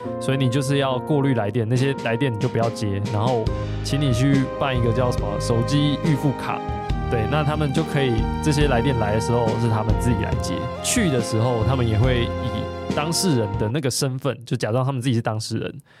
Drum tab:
CC |----------------|x---------------|----------------|----------------|
SD |--------oo-oo-oo|----o-------o---|----o-------o---|----o-------o---|
FT |----------------|o--o--o-o------o|o--o--o-o------o|o--o--o-o------o|
BD |----------------|o-------o-------|o-----o-o-----o-|--------o-------|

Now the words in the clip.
所以你就是要过滤来电，那些来电你就不要接，然后请你去办一个叫什么手机预付卡，对，那他们就可以这些来电来的时候是他们自己来接，去的时候他们也会以当事人的那个身份，就假装他们自己是当事人